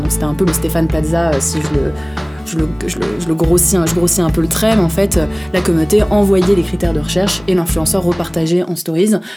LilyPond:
<<
  \new Staff \with { instrumentName = "Steel-string acoustic guitar" } { \time 4/4 \key d \major \tempo 4 = 141 <a, e a cis' a'>8 <a cis' a'>8 <e a cis' a'>8 <a cis' a'>8 <a, e a cis' a'>8 <a cis' a'>8 <e a cis' a'>8 <a cis' a'>8 | <d a d' fis'>8 <a d' fis'>8 <d a d' fis'>8 <a d' fis'>8 <d a d' fis'>8 <a d' fis'>8 <d a d' fis'>8 <a d' fis'>8 | <cis e a cis' e'>8 <a cis' e'>8 <e a cis' e'>8 <a cis' e'>8 <cis e a cis' e'>8 <a cis' e'>8 <e a cis' e'>8 <a cis' e'>8 | <d a d' fis'>8 <a d' fis'>8 <d a d' fis'>8 <a d' fis'>8 <d a d' fis'>8 <a d' fis'>8 <d a d' fis'>8 <a d' fis'>8 |
<a, e a cis' e'>8 <a cis' e'>8 <e a cis' e'>8 <a cis' e'>8 <a, e a cis' e'>8 <a cis' e'>8 <e a cis' e'>8 <a cis' e'>8 | }
  \new Staff \with { instrumentName = "Fingered electric bass" } { \clef bass \time 4/4 \key d \major a,,4 b,,4 cis,4 e,4 | d,2 a,,2 | cis,4 a,,4 b,,4 cis,4 | d,4 d,4 cis,4 b,,4 |
a,,2 e,,2 | }
  \new DrumStaff \with { instrumentName = "Drums" } \drummode { \time 4/4 <hho bd>4 <hho sn>4 <hho bd>4 <hho sn>8 sn16 sn16 | <hh bd>8 hh8 <hh sn>8 hh8 <hh bd>8 hh8 <hh sn>8 hh8 | <hh bd>8 hh8 <hh sn>8 hh8 <hh bd>8 hh8 <hh sn>8 hh8 | <hh bd>8 hh8 <hh sn>8 hh8 <hh bd>8 hh8 <hh sn>8 hh8 |
<hh bd>8 hh8 <hh sn>8 hh8 <hh bd>8 hh8 <hh sn>8 hh8 | }
>>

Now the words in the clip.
Donc c'était un peu le Stéphane Plaza si je le je le, je le, je le grossis, je grossis un peu le trait, mais en fait, euh, la communauté envoyait les critères de recherche et l'influenceur repartageait en stories